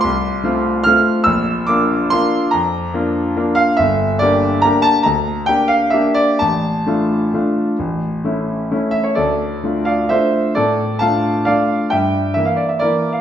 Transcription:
\new Staff \with { instrumentName = "Grand piano" } { \time 3/4 \key d \minor \tempo 4 = 137 << { c'''2 f'''4 | e'''4 d'''4 c'''4 | bes''2 r8 f''8 | e''4 d''4 bes''8 a''8 |
bes''4 g''8 f''8 e''8 d''8 | a''2.~ | a''2 r8 e''16 cis''16 | <a' d''>4. <d'' f''>8 <c'' e''>4 |
<a' d''>4 <f'' a''>4 <d'' f''>4 | <e'' g''>4 e''16 f''16 d''16 e''16 <bes' d''>8. f''16 | } \\ { c,4 <a c' f'>4 <a c' f'>4 | bes,,4 <bes d' f'>4 <bes d' f'>4 | f,4 <bes d' f'>4 <bes d' f'>4 | g,,4 <bes d' g'>4 <bes d' g'>4 |
d,4 <bes d' g'>4 <bes d' g'>4 | a,,4 <a d' f'>4 <a d' f'>4 | a,,4 <a cis' e'>4 <a cis' e'>4 | d,4 <a d' f'>4 <a d' f'>4 |
a,4 <a d' f'>4 <a d' f'>4 | g,4 <e bes e'>4 <e bes e'>4 | } >> }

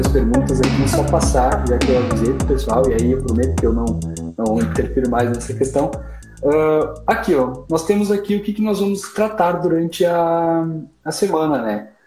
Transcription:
<<
  \new Staff \with { instrumentName = "Synth arpeggio sound" } { \clef bass \time 4/4 \key cis \minor \tempo 4 = 102 cis8 cis'8 cis8 e'8 cis8 gis8 cis8 cis'8 | r1 | r1 | r1 |
r1 | }
  \new Staff \with { instrumentName = "Detuned saw bass" } { \clef bass \time 4/4 \key cis \minor cis,16 r16 cis,16 gis,,16 cis,16 gis,,16 cis,16 cis,16 cis,16 r16 cis,16 cis,16 cis,16 r16 cis,16 cis,16 | e,16 r16 e,16 e,,16 e,16 e,,16 e,16 e,16 e,16 r16 e,16 e,16 e,16 r16 e,16 e,16 | a,,16 r16 a,,16 a,16 a,,16 a,16 a,,16 a,,16 a,,16 r16 a,,16 a,,16 a,,16 r16 a,,16 a,,16 | b,,16 r16 b,,16 fis,,16 b,,16 fis,,16 b,,16 b,,16 b,,16 r16 b,,16 b,,16 b,,16 r16 b,,16 b,,16 |
cis,16 r16 cis,16 gis,,16 cis,16 gis,,16 cis,16 cis,16 b,,16 r16 b,,16 b,,16 b,,16 r16 b,,16 fis,,16 | }
  \new DrumStaff \with { instrumentName = "Drums" } \drummode { \time 4/4 <hh bd>8 hh16 hh16 <hh sn>16 toml16 hh16 hh16 <hh bd>8 hh16 hh16 <hh sn>16 toml16 hh16 hh16 | <hh bd>8 hh16 hh16 hh8 hh16 hh16 <hh bd>8 hh16 hh16 hh8 hh16 hh16 | <hh bd>8 hh16 hh16 hh8 hh16 hh16 <hh bd>8 hh16 hh16 hh8 hh16 hh16 | <hh bd>8 hh16 hh16 hh8 hh16 hh16 <hh bd>8 hh16 hh16 hh8 hh16 hh16 |
<hh bd>8 hh16 hh16 hh8 hh16 hh16 <hh bd>8 hh16 hh16 hh8 hh16 hh16 | }
>>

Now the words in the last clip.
as perguntas aqui, só passar, já que eu avisei para o pessoal, e aí eu prometo que eu não, não interfiro mais nessa questão. Uh, aqui, ó, nós temos aqui o que, que nós vamos tratar durante a, a semana, né?